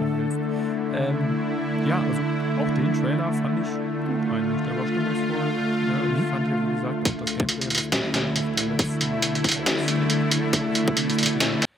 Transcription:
Already playing: D3 A3
0.10 E4
3.57 F4
7.05 D2 D3 A3 E4, kick, closed hi-hat
7.27 closed hi-hat
7.40 kick
7.49 closed hi-hat
7.61 closed hi-hat
7.70 closed hi-hat
7.75 closed hi-hat
7.78 closed hi-hat
7.92 D2, snare, closed hi-hat
8.14 snare, closed hi-hat
8.36 closed hi-hat
8.57 closed hi-hat
8.79 D2, kick, closed hi-hat
9.01 closed hi-hat
9.22 closed hi-hat
9.35 closed hi-hat
9.44 kick, closed hi-hat
9.49 closed hi-hat
9.52 closed hi-hat
9.66 C2, snare, closed hi-hat
9.88 closed hi-hat
10.10 closed hi-hat
10.26 B1
10.31 closed hi-hat
10.53 D2, kick, closed hi-hat
10.75 closed hi-hat
10.88 kick
10.97 closed hi-hat
11.10 closed hi-hat
11.18 closed hi-hat
11.23 closed hi-hat
11.26 closed hi-hat
11.40 D2, snare, closed hi-hat
11.62 snare, closed hi-hat

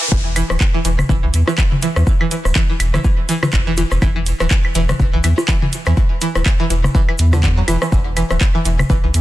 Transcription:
Already playing: riser
0.01 E3
0.12 E1 E3, kick, shaker
0.36 E3, closed hi-hat, high woodblock, shaker
0.50 D1 E3, cross-stick, shaker
0.61 kick, clap, shaker
0.74 E3
0.85 E1 E3, closed hi-hat, shaker
0.99 cross-stick, mid tom, high woodblock, shaker
1.09 E1 E3, kick, mid tom, shaker
1.23 B1 E3
1.34 E2, closed hi-hat, shaker
1.48 E3, cross-stick, low bongo, shaker
1.58 E3, kick, clap, high woodblock, shaker
1.72 mid tom
1.82 E3, closed hi-hat, shaker
1.96 E2 E3, cross-stick, shaker
2.07 kick, shaker
2.21 E3, high woodblock
2.31 E3, closed hi-hat, shaker
2.45 D1, cross-stick, shaker
2.55 E3, kick, clap, shaker
2.70 E3
2.80 E1, closed hi-hat, high woodblock, shaker
2.94 E3, cross-stick, mid tom, shaker
3.04 E3, kick, shaker
3.29 E3, closed hi-hat, shaker
3.43 E3, cross-stick, mid tom, low bongo, high woodblock, shaker
3.53 E1, kick, clap, shaker
3.67 E3
3.77 E3, closed hi-hat, low bongo, shaker
3.91 E1, cross-stick, shaker
4.02 E1 E3, kick, high woodblock, shaker
4.16 E3
4.26 closed hi-hat, shaker
4.40 D1 E3, cross-stick, shaker
4.50 E3, kick, clap, shaker
4.65 high woodblock
4.75 E1 E3, closed hi-hat, shaker
4.89 E3, cross-stick, mid tom, shaker
5.00 E1, kick, mid tom, shaker
5.13 B1 E3
5.24 E2 E3, closed hi-hat, high woodblock, shaker
5.38 cross-stick, low bongo, shaker
5.48 E3, kick, clap, shaker
5.62 E3, mid tom
5.73 closed hi-hat, shaker
5.86 E2 E3, cross-stick, high woodblock, shaker
5.97 E3, kick, shaker
6.21 E3, closed hi-hat, shaker
6.35 D1 E3, cross-stick, shaker
6.46 kick, clap, high woodblock, shaker
6.60 E3
6.70 E1 E3, closed hi-hat, shaker
6.84 cross-stick, mid tom, shaker
6.95 E3, kick, shaker
7.09 E3, high woodblock
7.18 E2, closed hi-hat, shaker
7.33 D3, cross-stick, mid tom, low bongo, shaker
7.43 D3, kick, clap, shaker
7.57 F#3
7.68 E1 E3, closed hi-hat, low bongo, high woodblock, shaker
7.82 E3, cross-stick, shaker
7.92 E1 E3, kick, shaker
8.17 E3, closed hi-hat, high woodblock, shaker
8.31 D1 E3, cross-stick, shaker
8.41 kick, clap, shaker
8.55 E3
8.65 E1 E3, closed hi-hat, shaker
8.79 cross-stick, mid tom, high woodblock, shaker
8.90 E1 E3, kick, mid tom, shaker
9.04 B1 E3
9.14 E2, closed hi-hat, shaker

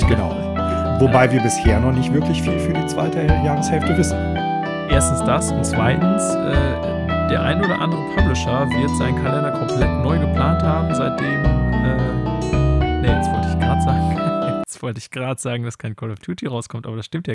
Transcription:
0.02 E2 D3 G4 D5
0.30 G3
0.56 B3 D4 E5
0.84 E3 G3 G4
1.11 B3 D4 D5
1.38 G4 G5
1.65 E2 D3 F#4 F#5
1.92 B3
2.20 D4
2.46 D3 B3 F#4 D5
2.75 D4 F#5
3.01 F#4
3.28 E2 D3 E4 G5
3.57 G3
3.82 B3 D4 F#5
4.11 E3 G3 G4
4.36 B3 D4 G5
4.63 E4 G4 D5
4.89 E2 E3 E4 E5
4.94 E2
5.20 A3
5.48 C#4
5.73 F#3 A3 E4 F#5
6.01 C#4 E5
6.30 E4
6.53 E2 D3 E4 D5
6.57 E2
6.83 G3
7.09 B3 D4 E5
7.37 E3 G3 G4
7.63 B3 D4 B5
7.92 E4 G4
8.18 E2 D3 F#4 A5
8.46 B3
8.71 B3 D4 B5
8.88 D4
9.01 D3 B3 F#4
9.26 D4 E5
9.53 E4
9.68 F#4
9.81 E2 D3 E4 D5
10.08 G3
10.35 B3 E5
10.62 E3 G3 G4
10.90 B3 E5
11.18 E4 G4 D#5
11.44 B1 B2 D#3 F#4
11.72 A3
11.99 B3 D#4
12.26 D#3 A3 E4
12.41 F#4
12.53 C#2 B3 D#4 D#5
12.80 D#2 F#4 F#5
13.07 E2 D3 E3 G3 D4 G4 G5
13.34 B3 G4
13.47 F#5
13.61 G3 E4 G5
13.89 E3 B3 D4
14.15 G3 E4 E5
14.42 B3 D4

